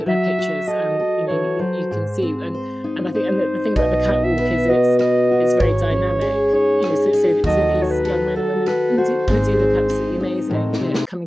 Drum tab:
RD |------------------|------------------|x-----x-----x-----|x-----x-----x--x--|
SD |------------------|------------------|------------r-----|------------r-----|
T1 |------------------|------------------|------------------|------------------|
BD |------------------|------------------|o-----------------|o-----------------|

RD |x-----x-----x-----|x-----x-----------|
SD |------------r-----|--------------o-o-|
T1 |------------------|------------o-----|
BD |o-----------------|o-----------------|